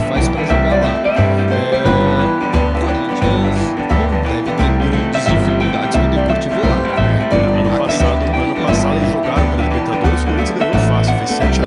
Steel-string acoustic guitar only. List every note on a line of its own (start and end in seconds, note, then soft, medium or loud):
0.02 0.13 E3 soft
0.02 0.14 G3 soft
0.02 0.15 B3 soft
0.02 0.15 G4 medium
0.14 0.37 E3 medium
0.14 0.37 G3 medium
0.14 0.37 B3 medium
0.14 0.36 G4 medium
0.37 0.48 E3 medium
0.37 0.49 G3 soft
0.37 0.49 B3 medium
0.37 0.49 G4 medium
0.48 0.71 C3 medium
0.48 0.71 E3 medium
0.48 0.71 A3 medium
0.48 0.70 E4 medium
0.48 0.69 G4 medium
0.70 0.82 A3 soft
0.70 0.83 E4 soft
0.70 0.83 G4 medium
0.82 1.04 E3 medium
0.82 1.05 A3 medium
0.82 1.04 E4 medium
0.82 1.03 G4 medium
1.04 1.16 A3 soft
1.04 1.17 E4 soft
1.04 1.17 G4 medium
1.16 1.39 C3 medium
1.16 1.39 E3 medium
1.16 1.39 A3 medium
1.16 1.37 E4 medium
1.16 1.36 G4 medium
1.37 1.50 A3 soft
1.37 1.50 E4 medium
1.37 1.50 G4 medium
1.50 1.72 E3 medium
1.50 1.73 A3 medium
1.50 1.73 E4 medium
1.50 1.71 G4 medium
1.72 1.86 A3 soft
1.72 1.86 E4 medium
1.72 1.85 G4 medium
1.85 2.07 G2 medium
1.85 2.07 D3 medium
1.85 2.08 E3 medium
1.85 2.08 G3 medium
1.85 2.07 B3 medium
1.85 2.06 G4 medium
2.07 2.18 E3 soft
2.07 2.19 G3 soft
2.07 2.20 B3 soft
2.07 2.20 G4 soft
2.19 2.41 E3 medium
2.19 2.42 G3 medium
2.19 2.40 B3 medium
2.19 2.39 G4 medium
2.40 2.52 E3 soft
2.40 2.53 G3 medium
2.40 2.53 B3 medium
2.40 2.53 G4 medium
2.53 2.75 G2 medium
2.53 2.75 D3 medium
2.53 2.75 E3 medium
2.53 2.75 G3 loud
2.53 2.75 B3 loud
2.53 2.73 G4 loud
2.75 2.86 E3 soft
2.75 2.87 G3 medium
2.75 2.88 B3 medium
2.75 2.87 G4 medium
2.87 3.10 E3 medium
2.87 3.10 G3 medium
2.87 3.09 B3 medium
2.87 3.08 G4 medium
3.09 3.21 E3 soft
3.09 3.22 G3 medium
3.09 3.22 B3 medium
3.09 3.22 G4 medium
3.22 3.44 G2 loud
3.22 3.44 D3 medium
3.22 3.44 E3 medium
3.22 3.44 G3 medium
3.22 3.44 B3 loud
3.22 3.43 G4 loud
3.44 3.55 E3 soft
3.44 3.57 G3 soft
3.44 3.57 B3 soft
3.44 3.56 G4 medium
3.56 3.78 E3 medium
3.56 3.78 G3 medium
3.56 3.77 B3 medium
3.56 3.75 G4 medium
3.77 3.89 E3 soft
3.77 3.90 G3 medium
3.77 3.90 B3 soft
3.77 3.90 G4 medium
3.89 4.12 G2 medium
3.89 4.12 D3 medium
3.89 4.12 E3 medium
3.89 4.13 G3 medium
3.89 4.11 B3 medium
3.89 4.11 G4 loud
4.12 4.22 E3 soft
4.12 4.23 G3 soft
4.12 4.25 B3 medium
4.12 4.24 G4 medium
4.23 4.46 E3 medium
4.23 4.46 G3 medium
4.23 4.45 B3 medium
4.23 4.44 G4 medium
4.46 4.58 E3 medium
4.46 4.59 G3 medium
4.46 4.58 B3 medium
4.46 4.58 G4 medium
4.58 4.80 C3 loud
4.58 4.81 E3 medium
4.58 4.81 A3 loud
4.58 4.80 E4 medium
4.58 4.78 G4 loud
4.79 4.92 A3 medium
4.79 4.92 E4 medium
4.79 4.92 G4 medium
4.92 5.14 E3 medium
4.92 5.15 A3 medium
4.92 5.14 E4 medium
4.92 5.12 G4 medium
5.14 5.26 A3 soft
5.14 5.27 E4 soft
5.14 5.26 G4 medium
5.26 5.48 C3 medium
5.26 5.48 E3 medium
5.26 5.49 A3 medium
5.26 5.49 E4 medium
5.26 5.47 G4 medium
5.48 5.59 A3 soft
5.48 5.61 E4 medium
5.48 5.61 G4 medium
5.60 5.82 E3 medium
5.60 5.83 A3 medium
5.60 5.83 E4 medium
5.60 5.81 G4 medium
5.82 5.94 A3 medium
5.82 5.94 E4 medium
5.82 5.95 G4 medium
5.94 6.16 C3 medium
5.94 6.16 E3 medium
5.94 6.17 A3 medium
5.94 6.16 E4 medium
5.94 6.15 G4 medium
6.16 6.28 A3 soft
6.16 6.29 E4 soft
6.16 6.29 G4 medium
6.28 6.50 E3 medium
6.28 6.51 A3 medium
6.28 6.50 E4 medium
6.28 6.48 G4 medium
6.49 6.63 A3 soft
6.49 6.63 E4 medium
6.49 6.62 G4 medium
6.63 6.85 C3 medium
6.63 6.86 E3 medium
6.63 6.86 A3 medium
6.63 6.86 E4 medium
6.63 6.84 G4 medium
6.85 6.96 A3 soft
6.85 6.98 E4 medium
6.85 6.97 G4 medium
6.97 7.19 E3 medium
6.97 7.19 A3 medium
6.97 7.18 E4 medium
6.97 7.16 G4 medium
7.17 7.31 A3 medium
7.17 7.32 E4 soft
7.17 7.31 G4 medium
7.30 7.53 G2 medium
7.30 7.53 D3 medium
7.30 7.53 E3 medium
7.30 7.52 G3 medium
7.30 7.51 B3 medium
7.30 7.50 G4 medium
7.51 7.63 E3 soft
7.51 7.64 G3 soft
7.51 7.65 B3 soft
7.51 7.64 G4 medium
7.64 7.87 E3 medium
7.64 7.87 G3 medium
7.64 7.86 B3 medium
7.64 7.85 G4 medium
7.86 7.99 E3 soft
7.86 7.99 G3 soft
7.86 8.00 B3 medium
7.86 7.99 G4 medium
7.99 8.21 G2 medium
7.99 8.22 D3 medium
7.99 8.22 E3 medium
7.99 8.22 G3 medium
7.99 8.21 B3 medium
7.99 8.21 G4 medium
8.22 8.32 E3 soft
8.22 8.33 G3 soft
8.22 8.35 B3 soft
8.22 8.34 G4 medium
8.34 8.56 E3 medium
8.34 8.56 G3 medium
8.34 8.55 B3 medium
8.34 8.54 G4 medium
8.56 8.67 E3 soft
8.56 8.67 G3 soft
8.56 8.68 B3 medium
8.56 8.68 G4 medium
8.67 8.90 G2 medium
8.67 8.90 D3 medium
8.67 8.90 E3 medium
8.67 8.90 G3 medium
8.67 8.89 B3 medium
8.67 8.88 G4 medium
8.89 8.99 E3 soft
8.89 9.01 G3 soft
8.89 9.01 B3 soft
8.89 9.02 G4 medium
9.01 9.23 E3 medium
9.01 9.24 G3 medium
9.01 9.23 B3 medium
9.01 9.22 G4 medium
9.23 9.35 E3 soft
9.23 9.36 G3 medium
9.23 9.37 B3 medium
9.23 9.36 G4 medium
9.36 9.58 G2 medium
9.36 9.58 D3 medium
9.36 9.59 E3 medium
9.36 9.59 G3 medium
9.36 9.58 B3 loud
9.36 9.56 G4 loud
9.57 9.69 E3 medium
9.57 9.71 G3 medium
9.57 9.71 B3 medium
9.57 9.70 G4 medium
9.71 9.93 E3 medium
9.71 9.93 G3 medium
9.71 9.92 B3 medium
9.71 9.91 G4 medium
9.92 10.05 E3 medium
9.92 10.05 G3 medium
9.92 10.05 B3 medium
9.92 10.05 G4 medium
10.04 10.27 D3 medium
10.04 10.27 F#3 medium
10.04 10.27 A3 medium
10.04 10.27 B3 medium
10.04 10.25 F#4 loud
10.26 10.37 A3 soft
10.26 10.39 B3 medium
10.26 10.39 F#4 medium
10.38 10.60 F#3 medium
10.38 10.61 A3 medium
10.38 10.60 B3 medium
10.38 10.58 F#4 medium
10.59 10.72 A3 soft
10.59 10.73 B3 soft
10.59 10.73 F#4 medium
10.73 10.95 D3 medium
10.73 10.95 F#3 medium
10.73 10.95 A3 medium
10.73 10.94 B3 medium
10.73 10.92 F#4 medium
10.93 11.05 A3 soft
10.93 11.06 B3 medium
10.93 11.07 F#4 soft
11.05 11.28 F#3 medium
11.05 11.29 A3 medium
11.05 11.28 B3 medium
11.05 11.26 F#4 medium
11.27 11.40 A3 soft
11.27 11.42 B3 medium
11.27 11.41 F#4 medium
11.41 11.63 C3 medium
11.41 11.64 E3 medium
11.41 11.64 A3 medium
11.41 11.64 E4 medium
11.41 11.61 G4 medium